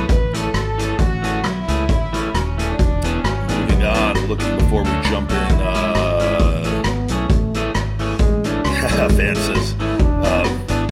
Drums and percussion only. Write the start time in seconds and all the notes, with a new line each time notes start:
0.09 kick, closed hi-hat
0.34 closed hi-hat
0.54 cross-stick, closed hi-hat
0.79 closed hi-hat
0.99 kick, closed hi-hat
1.24 closed hi-hat
1.44 cross-stick, closed hi-hat
1.68 closed hi-hat
1.89 kick, closed hi-hat
2.14 closed hi-hat
2.35 cross-stick, closed hi-hat
2.59 closed hi-hat
2.79 kick, closed hi-hat
3.04 closed hi-hat
3.24 cross-stick, closed hi-hat
3.48 closed hi-hat
3.69 kick, closed hi-hat
3.94 closed hi-hat
4.15 cross-stick, closed hi-hat
4.39 closed hi-hat
4.59 kick, closed hi-hat
4.84 closed hi-hat
5.05 cross-stick, closed hi-hat
5.29 closed hi-hat
5.49 kick, closed hi-hat
5.74 closed hi-hat
5.95 cross-stick, closed hi-hat
6.19 closed hi-hat
6.39 kick, closed hi-hat
6.64 closed hi-hat
6.84 cross-stick, closed hi-hat
7.08 closed hi-hat
7.30 kick, closed hi-hat
7.54 closed hi-hat
7.75 cross-stick, closed hi-hat
7.99 open hi-hat
8.19 kick, closed hi-hat
8.44 closed hi-hat
8.64 cross-stick, closed hi-hat
8.89 closed hi-hat
9.09 kick, closed hi-hat
9.34 closed hi-hat
9.55 cross-stick, closed hi-hat
9.79 open hi-hat
9.99 kick, closed hi-hat
10.24 closed hi-hat
10.44 cross-stick, closed hi-hat
10.68 closed hi-hat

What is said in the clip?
Moving on, looking before we jump in, uh, fan says, uh,